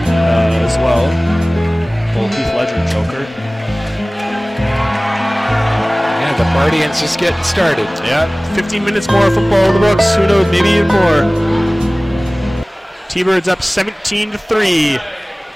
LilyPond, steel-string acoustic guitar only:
\new Staff \with { instrumentName = "Steel-string acoustic guitar" } { \clef bass \time 6/8 \key a \minor \tempo 4. = 66 << { <e a b e'>8 a8 e'4 gis8 gis'8 | r8 g16 a16 c'2 | r8 gis8 b4 gis8 b8 | <e a c' e'>8 a8 c'4 a8 c'8 |
r8 a8 c'8 r8 gis8 b8 | r8 a8 c'8 a8 c'8 a8 | r8 gis8 b8 gis8 b8 gis8 | } \\ { e,4. e,4. | a,4. c8 b,8 a,8 | gis,4. gis,4. | a,4. e,4. |
e,4. e,4. | a,4 e4 e,4 | gis,4 e4 gis,4 | } >> }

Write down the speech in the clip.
uh, as well. Well, Heath Ledger Joker. Yeah, the partying's just getting started. Yeah, 15 minutes more football in the books. Who knows, maybe even more. T-Birds up 17 to 3.